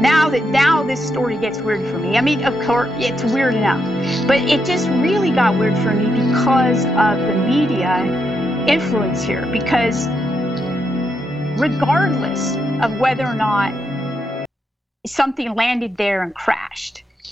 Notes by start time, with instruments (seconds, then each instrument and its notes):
Already playing: ambient pad D3 G3 C4 F4 A4
0.42 ambient pad C#3, synth texture E5
1.07 ambient pad B3
1.26 ambient pad F#3
2.47 ambient pad E4
7.29 ambient pad D2
10.71 ambient pad D3
11.28 ambient pad G3
11.34 ambient pad C4
11.47 ambient pad F4
12.42 ambient pad C#3
12.62 ambient pad B3
12.96 ambient pad F#3
13.19 ambient pad E4 G#4
14.13 synth drone F#3, synth texture E5